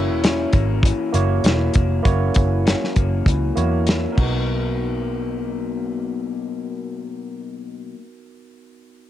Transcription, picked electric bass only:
Already playing: F#1
0.10 E1
0.54 G#1
1.14 F#1
1.44 E1
1.76 F1
2.05 F#1
2.36 F#1
2.96 F#1
3.26 C#2
3.57 E2
4.18 B1

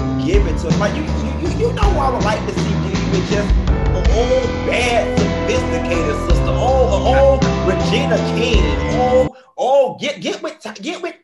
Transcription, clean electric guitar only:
Already playing: D3 F#3
0.34 D3 F#3
0.71 D3 F#3
1.08 D3 F#3
1.45 D3 F#3
1.82 B2 F#3 B3
2.19 B2 F#3
2.58 B2 F#3
2.94 B2 F#3
3.31 B2 F#3
3.70 B2 F#3
4.07 E2
4.81 B3
5.18 E4
5.56 B3
5.93 E3
6.31 C3
7.06 C4
7.43 E4
7.81 C4
8.19 E3
8.55 D3

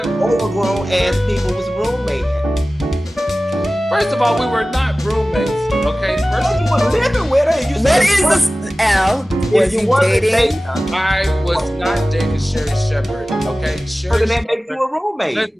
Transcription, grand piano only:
0.04 D#3 G#3 C#4 F4
0.26 E3 A3 D4 F#4
0.63 G3 C#4 F#4 A4
2.44 E3 A3 D4 F#4
2.81 E3 A3 D4 F#4
3.52 E3 A3 D4 F#4
4.26 E3 A3 D4 F#4
5.36 D3 G3 C#4 E4
5.72 G#3 B3 D4 G#4
7.51 D#5
7.65 F5
7.86 D#3 G#3 C#4 F#4
8.21 D#3 G#3 C#4 F#4
9.31 C#3 F#3 C4 F4
10.40 F5
10.53 F#5
10.76 D#3 G#3 C#4 F#4
11.27 D#4 F#4 A#4 D#5
11.61 C#4 F#4 A#4 C#5
11.85 F4 A#4 C#5 F5
11.99 D#4 F#4 A#4 D#5
12.19 D#3 G#3 C#4 F#4
12.67 F5 F#5
12.71 F#4 C#5 D#5
13.08 F4 A#4 C#5 F5
13.29 D#3 G#3 C#4 F#4 G#4 G#5
13.45 F#4 C#5 D#5 F#5

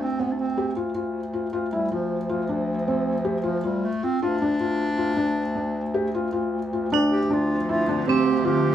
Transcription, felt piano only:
0.19 C4
0.58 G4
0.76 F4
0.95 F4
1.33 F4
1.53 F4
1.73 E4
1.91 F4
2.29 F4
2.49 D4
2.88 C4
3.25 G4
3.43 F4
3.64 F4
4.03 F4
4.22 F4
4.42 D4
4.60 F4
4.98 F4
5.17 D4
5.55 D4
5.94 G4
6.15 F4
6.32 F4
6.73 F4
6.92 D4
7.30 D4
7.69 E4
7.89 D4
8.08 C4
8.45 F4

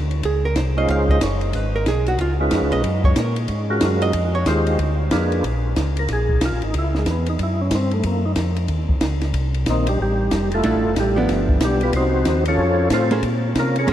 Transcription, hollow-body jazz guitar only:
0.25 G#4
0.45 A#4
0.57 C5
0.78 D#5
0.90 F5
1.11 D#5
1.23 C#5
1.43 C5
1.55 B4
1.76 A#4
1.88 G#4
2.08 F#4
2.21 F4
2.73 D#5
3.05 C#5
3.18 A#4
4.02 D#5
4.35 C#5
4.48 C5
10.64 A3 D4 E4
11.16 F3 B3 D4
13.11 A#3 C#4 G#4 C5
13.87 A#3 C#4 G#4 C5

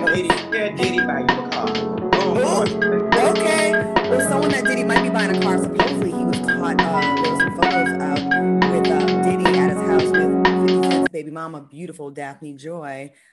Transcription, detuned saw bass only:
Already playing: F#1
1.75 F#1
2.66 F#1
4.04 F#2
4.27 C#2
4.50 F#1
5.41 E1
6.33 F#1
7.17 F#1
9.07 F#1
9.99 F#1

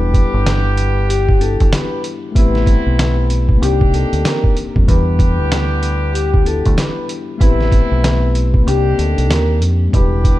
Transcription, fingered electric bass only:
Already playing: E1
0.34 G1
1.61 G1
2.36 A1
2.87 B1
3.62 C2
4.13 D2
4.76 F2
4.88 E2
5.39 D2
6.66 D2
7.41 A1
7.92 B1
8.67 C2
8.99 D2
9.18 C2
9.30 D#2
9.62 F2
9.93 E1

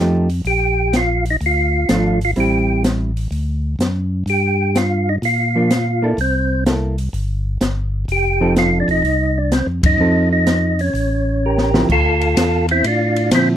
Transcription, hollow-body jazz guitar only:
0.00 F3 A3 D#4 G4
1.89 F3 A3 D4
2.36 G3 C4 E4
5.56 F3 A#3 D4
6.02 A#3 E4 A4
6.66 A#3 E4 A4
8.41 F3 C4 D#4 A4
10.00 F3 C4 D#4 A4
11.74 D3 F3 C4 E4
13.34 D3 F3 C4 E4

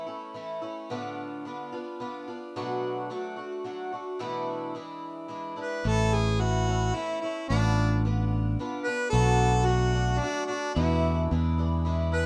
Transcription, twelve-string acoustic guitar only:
0.07 A3 C#4 E4
0.34 E3 A3 C#4 E4
0.62 A3 C#4 E4
0.90 A2 D3 B3 D4 F4
1.45 D3 B3 D4 F4
1.72 B3 D4 F4
2.00 D3 B3 D4 F4
2.28 B3 D4 F4
2.56 B2 F#3 A3 D4 F#4
3.10 F#3 A3 D4 F#4
3.36 A3 D4 F#4
3.64 F#3 A3 D4 F#4
3.92 A3 D4 F#4
4.19 E2 B2 E3 A3 D4 E4
4.75 E3 G#3 D4 E4
5.28 E3 G#3 D4 E4
5.56 E3 G#3 D4 E4
5.84 A2 E3 A3 C#4 E4
6.39 E3 A3 C#4 E4
6.67 A3 C#4 E4
6.94 E3 A3 C#4 E4
7.23 A3 C#4 E4
7.50 A2 D3 B3 D4 F4
8.05 D3 B3 D4 F4
8.59 D3 B3 D4 F4
8.86 B3 D4 F4
9.13 B2 F#3 A3 D4 F#4
9.67 F#3 A3 D4 F#4
9.93 A3 D4 F#4
10.22 F#3 A3 D4 F#4
10.49 A3 D4 F#4
10.75 E2 B2 E3 A3 D4 E4
11.31 E3 G#3 D4 E4
11.58 E3 G#3 D4 E4
11.85 E3 G#3 D4 E4
12.12 E3 G#3 D4 E4

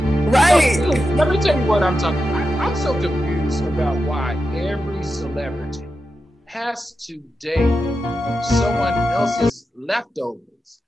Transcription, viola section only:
0.04 A3 F4
3.74 A3 F4
7.56 A#3
7.80 A#3
8.03 A#3
8.27 A#3
8.49 A#3
8.73 A#3
8.95 A#3
9.18 A#3
9.41 A#3

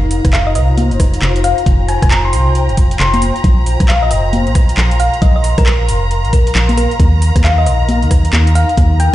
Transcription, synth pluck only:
0.33 F5
0.47 D#5
0.55 D#5
1.44 F5
1.89 G#5
2.03 G#5
2.11 A#5
2.25 C6
2.33 C6
3.00 C6
3.14 C6
3.89 F5
4.02 D#5
4.11 D#5
5.00 F5
5.22 D#5
5.36 D#5
5.58 A#4
5.66 A#4
6.33 A#4
6.77 A#4
7.44 F5
7.58 D#5
7.66 D#5
8.55 F5
9.00 G5

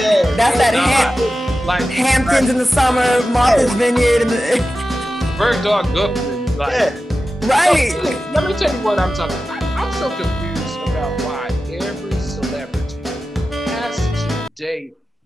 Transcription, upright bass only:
0.07 muted upright bass stroke
0.23 E2
0.40 muted upright bass stroke
0.54 D2
0.70 muted upright bass stroke
0.86 C2
1.33 muted upright bass stroke
1.48 G1
1.95 muted upright bass stroke
2.10 G1
2.57 muted upright bass stroke
2.72 D2
3.19 muted upright bass stroke
3.34 G1
3.82 muted upright bass stroke
3.97 D2
4.43 muted upright bass stroke
4.59 C2
5.05 muted upright bass stroke
5.21 G1
5.69 muted upright bass stroke
5.84 G1
6.31 muted upright bass stroke
6.47 D2
6.95 muted upright bass stroke
7.10 G1
7.58 muted upright bass stroke
7.73 D2
8.21 muted upright bass stroke
8.36 C2
8.98 G1
9.61 C2
10.09 muted upright bass stroke
10.24 G1
10.71 muted upright bass stroke
10.87 G1
11.33 muted upright bass stroke
11.49 D2
11.97 muted upright bass stroke
12.11 G1
12.58 muted upright bass stroke
12.74 D2
13.36 D2
13.82 muted upright bass stroke
13.98 A1

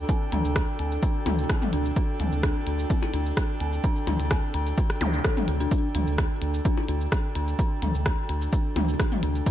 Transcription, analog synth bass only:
0.32 D2
0.45 D2
0.79 D2
1.26 D2
1.73 D2
2.20 D2
2.32 D2
2.67 D2
3.14 D2
3.60 D2
4.07 D2
4.20 D2
4.54 D2
5.01 D2
5.48 D2
5.95 D2
6.07 D2
6.42 D2
6.89 D2
7.36 D2
7.82 D2
7.95 D2
8.29 D2
8.76 D2
9.23 D2

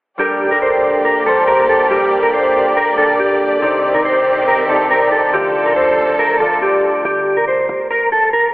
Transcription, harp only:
0.18 G3 D4 A4 A#4
0.50 G3 D4 A4 A#4
1.26 G3 D4 A4 C5
1.90 G3 D4 A4 A#4
2.97 G3 D4 A4 A#4
3.61 C3 C4 D#4 D5
3.93 C3 C4 D#4 D5
4.68 C3 C4 D#4 D5
5.32 D3 A3 F4 D5
6.39 D3 A3 F4 D5

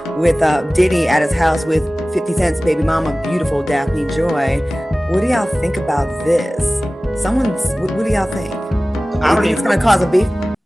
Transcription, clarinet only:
0.27 G#4
0.52 A#4
0.72 B4
0.93 D#5
1.12 C#5
1.33 B4
1.56 A#4
1.75 G#4
2.39 A#4
2.63 B4
2.82 C#5
3.04 E5
3.25 D#5
3.44 C#5
3.67 B4
3.87 A#4
4.48 B4
4.72 E5
4.93 D#5
5.36 C#5
5.55 B4
5.78 C#5
5.98 D#5
6.61 G#4
7.05 B4
7.27 C#5
7.48 B4
7.68 C#5
7.77 D#5
7.87 C#5
8.72 G#3
8.97 A#3
9.16 B3
9.38 D#4
9.57 C#4
9.77 B3
10.02 A#3
10.22 G#3

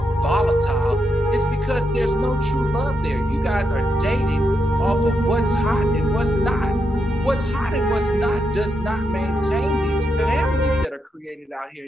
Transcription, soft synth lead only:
0.01 A#4
0.91 G#4
1.81 G4
3.64 G4
4.53 A#4
5.42 G#4
6.35 G4
7.70 G#4
9.10 G4
9.99 A#4
10.44 C5

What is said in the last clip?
volatile is because there's no true love there. You guys are dating off of what's hot and what's not. What's hot and what's not does not maintain these families that are created out here